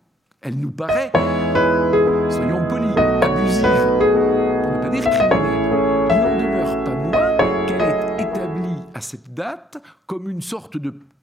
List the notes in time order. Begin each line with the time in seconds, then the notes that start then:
0.89 D#5
1.14 E2 E3 G#3 B3 D#4 E4 C#5
1.54 G#3 B3 D#4 E4 B4
1.93 G#4
2.06 G#3 B3 D#4 E4
2.96 B1 B2 A3 B3 D#4 F#4 D#5
3.22 C#5
3.63 A3 B3 D#4 F#4 B4
4.00 G#4
4.14 A3 B3 D#4 F#4
5.06 E5
5.20 D#5
5.31 A1 A2 A3 C#4 E4 G#4 C#5
5.71 A3 C#4 E4 G#4
6.10 E5
6.23 A3 C#4 E4 F#4
7.13 D#5
7.39 F#1 F#2 A3 E4 F#4 G#4 C#5
7.80 A3 E4 F#4 G#4 D#5
8.18 E5
8.32 A3 E4 F#4 G#4